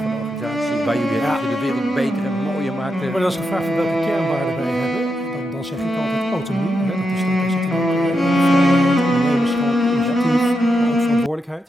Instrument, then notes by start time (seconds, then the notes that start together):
cello
Already playing: A3
0.43 D4
0.85 C#4
1.68 B3
2.10 G3
2.92 F#3
3.32 E3
4.62 B3
5.76 A3
6.51 G3
6.88 F#3
7.71 E3
8.15 F3 C#4
8.97 B3
9.35 A#3
10.16 B3
10.59 A#3